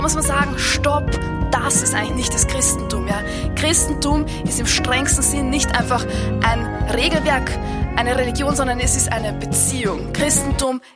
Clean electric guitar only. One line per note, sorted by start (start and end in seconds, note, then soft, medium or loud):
0.00 2.42 F#3 medium
0.00 0.06 D#4 soft
0.00 1.06 A#4 medium
0.06 0.73 D#4 medium
0.40 1.74 C#4 medium
0.74 1.41 D#4 medium
1.07 2.41 A#4 medium
1.42 2.08 D#4 medium
1.75 2.75 C#4 soft
2.09 2.76 D#4 medium
2.42 5.16 F#3 medium
2.42 3.77 A#4 medium
2.77 2.93 C#4 medium
2.93 3.43 D#4 soft
3.10 4.44 C#4 medium
3.44 4.11 D#4 medium
3.78 5.13 A#4 medium
4.11 4.79 D#4 medium
4.45 5.19 C#4 soft
4.79 5.13 D#4 medium
5.13 7.82 G#2 medium
5.13 6.46 D#4 medium
5.47 6.13 C4 medium
5.80 7.14 F#3 medium
6.14 6.30 A#3 medium
6.30 6.80 C4 soft
6.47 7.81 D#4 medium
6.81 7.48 C4 medium
7.14 8.86 F#3 medium
7.48 7.64 A#3 medium
7.64 7.88 C4 soft
7.82 9.16 C#4 medium
8.15 8.82 A#3 medium
8.83 9.00 G#3 medium
9.00 9.49 A#3 soft
9.17 10.52 C#4 medium
9.50 10.18 A#3 medium
9.84 10.58 F3 medium
10.18 10.64 A#3 medium
10.52 10.64 F#3 medium
10.52 10.64 A#4 medium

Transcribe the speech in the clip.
muss man sagen, stopp, das ist eigentlich nicht das Christentum. Ja. Christentum ist im strengsten Sinn nicht einfach ein Regelwerk, eine Religion, sondern es ist eine Beziehung. Christentum